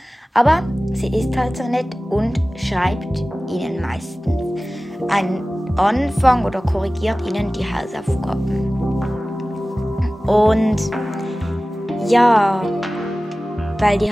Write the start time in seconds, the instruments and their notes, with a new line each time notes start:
0.45 slap bass C2, fm electric piano E3 G3 B3 C4 G4, ambient pad G4 E5 B5 C6, kick, closed hi-hat
0.94 closed hi-hat
1.17 fm electric piano E3 G3 B3 C4 G4
1.41 clap, closed hi-hat
1.89 closed hi-hat
2.15 slap bass C2
2.36 muted slap bass stroke, kick, closed hi-hat
2.62 slap bass C2
2.83 fm electric piano E3 G3 B3 C4 G4, kick, closed hi-hat
3.10 slap bass G1
3.31 fm electric piano E3 G3 B3 C4 G4, clap, closed hi-hat
3.79 slap bass E2, closed hi-hat
4.26 fm electric piano D#3 G3 A#3 D4 F4, ambient pad F5 D6 D#6, kick, closed hi-hat
4.74 closed hi-hat
4.99 fm electric piano D#3 G3 A#3 D4 F4
5.22 clap, closed hi-hat
5.69 kick, closed hi-hat
5.95 slap bass D#2
6.17 slap bass A#1, ambient pad F6, kick, closed hi-hat
6.65 slap bass D#2, kick, closed hi-hat
7.12 clap, closed hi-hat
7.38 slap bass A#1
7.60 slap bass A#1, closed hi-hat
8.07 slap bass C2, fm electric piano E3 G3 B3 C4 G4, ambient pad E5 B5 C6, kick, closed hi-hat
8.55 closed hi-hat
8.80 fm electric piano E3 G3 B3 C4 G4
9.03 clap, closed hi-hat
9.51 closed hi-hat
9.76 slap bass C2
9.98 muted slap bass stroke, kick, closed hi-hat
10.24 slap bass C2
10.45 fm electric piano E3 G3 B3 C4 G4, kick, closed hi-hat
10.72 slap bass G1
10.93 fm electric piano E3 G3 B3 C4 G4, clap, closed hi-hat
11.41 slap bass E2, closed hi-hat
11.88 fm electric piano D#3 G3 A#3 D4 F4, ambient pad F5 D6 D#6, closed hi-hat
12.36 closed hi-hat
12.61 fm electric piano D#3 G3 A#3 D4 F4
12.84 clap, closed hi-hat
13.32 closed hi-hat
13.58 slap bass D#2
13.79 slap bass A#1, ambient pad C6, closed hi-hat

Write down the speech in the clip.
Aber sie ist halt so nett und schreibt ihnen meistens einen Anfang oder korrigiert ihnen die Hausaufgaben. Und ja, weil die